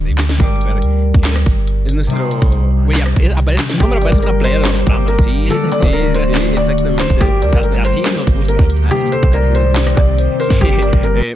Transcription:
Already playing: D3 A3 F#4 D5
0.08 D2
0.18 snare, clap, open hi-hat
0.29 snare
0.37 G1 G3 G4 A#4, kick, closed hi-hat
0.43 D5
0.61 closed hi-hat
0.82 D2, closed hi-hat
1.14 D2, kick
1.25 snare, clap, closed hi-hat
1.36 cross-stick
1.46 G1, kick, closed hi-hat
1.68 closed hi-hat
1.89 closed hi-hat
2.07 C3 G3, closed hi-hat
2.11 D#4 C5
2.31 closed hi-hat
2.42 C2, kick
2.52 closed hi-hat
2.95 snare, clap, closed hi-hat
3.06 cross-stick
3.16 C2, kick, closed hi-hat
3.38 closed hi-hat
3.48 closed hi-hat
3.59 snare, clap
3.70 snare
3.77 G1 D3 G3 A#3 G4, kick, closed hi-hat
3.81 A#4 D5
4.01 A#4 D5, closed hi-hat
4.12 G1, kick
4.22 A#4, closed hi-hat
4.44 C5, closed hi-hat
4.65 snare, clap, closed hi-hat
4.76 closed hi-hat
4.85 G1 G3 G4 A#4 D5, kick, closed hi-hat
5.08 A#4, closed hi-hat
5.19 G1, kick
5.29 closed hi-hat
5.48 D3 A3 F#4 A4, closed hi-hat
5.52 F#4 D5
5.71 A4 D5, closed hi-hat
5.82 D1, kick
5.93 A#4 D5, closed hi-hat
6.14 C5, closed hi-hat
6.35 snare, clap, closed hi-hat
6.46 closed hi-hat
6.57 D5, closed hi-hat
6.78 closed hi-hat
6.99 C5, snare, clap, closed hi-hat
7.10 D1, kick
7.18 G1 G3 A#3 G4 A#4, kick, closed hi-hat
7.24 D5
7.42 D2 A#4 D5, closed hi-hat
7.53 G1, kick
7.63 A#4, closed hi-hat
7.85 C5, closed hi-hat
8.06 snare, clap, closed hi-hat
8.16 closed hi-hat
8.27 G1, kick, closed hi-hat
8.48 A#4, closed hi-hat
8.59 D2, kick
8.70 closed hi-hat
8.88 C3 D#3 G3 C4 G4, closed hi-hat
8.92 D#4 C5
9.12 A4 C5, closed hi-hat
9.23 C2, kick
9.33 A#4 D5, closed hi-hat
9.55 C5, closed hi-hat
9.76 snare, clap, closed hi-hat
9.83 cross-stick, closed hi-hat
9.90 closed hi-hat
9.97 C2 D5, kick, closed hi-hat
10.19 C5, closed hi-hat
10.40 A#4 C5, open hi-hat
10.50 G2, kick, snare
10.58 G1 D3 G3 A#3 G4, kick, closed hi-hat
10.62 A#4 D5
10.82 A#4 D5, closed hi-hat
10.93 G1, kick
11.03 A#4, closed hi-hat

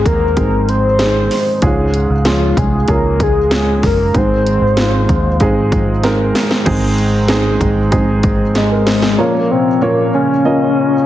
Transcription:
Already playing: G#2 D#3 G#3 C4 D#4 G#4
0.06 D#2 A#4, kick, closed hi-hat
0.36 G#1 G#3 C4 D#4 G#4, kick, closed hi-hat
0.69 C5, closed hi-hat
0.99 G#3 C4 D#4 G#4, snare, closed hi-hat
1.31 snare, open hi-hat
1.62 C#2 G#2 G#3 C#4 F4 G#4, kick, closed hi-hat
1.94 closed hi-hat
2.10 C#2
2.25 G#3 C#4 F4 G#4, snare, closed hi-hat
2.57 C2 G#4, kick, closed hi-hat
2.88 C#2 G#3 C#4 F4 G#4 A#4, kick, closed hi-hat
3.20 G#4, kick, closed hi-hat
3.51 G#3 C#4 F4 G#4, snare, closed hi-hat
3.83 F#1 A#4, kick, snare, open hi-hat
4.14 G#1 G#2 D#3 G#3 C4 D#4 G#4 C5, kick, closed hi-hat
4.47 closed hi-hat
4.61 G#1
4.77 G#3 C4 D#4 F4, snare, closed hi-hat
5.09 D#2, kick, closed hi-hat
5.40 G#1 G#3 C4 D#4 G#4, kick, closed hi-hat
5.72 kick, closed hi-hat
6.03 G#3 C4 D#4 A#4, snare, closed hi-hat
6.35 snare, open hi-hat
6.51 snare
6.66 G#1 G#2 D#3 G#3 C4 D#4 G#4, kick, closed hi-hat, crash
6.98 closed hi-hat
7.28 G#3 C4 D#4 G#4, snare, closed hi-hat
7.61 G#1, kick, closed hi-hat
7.91 G#3 C4 D#4 G#4, kick, closed hi-hat
8.23 kick, closed hi-hat
8.55 G#3 G#4, snare, closed hi-hat
8.71 A#4
8.87 C5, snare, open hi-hat
9.02 G#4, snare
9.18 A#2 F3 A#3 C#4 F4 A#4 C#5
9.51 C4
9.81 A#3 C#4 F4 A#4 C#5
10.14 C#4
10.45 A#3 C#4 F4 A#4 D#5

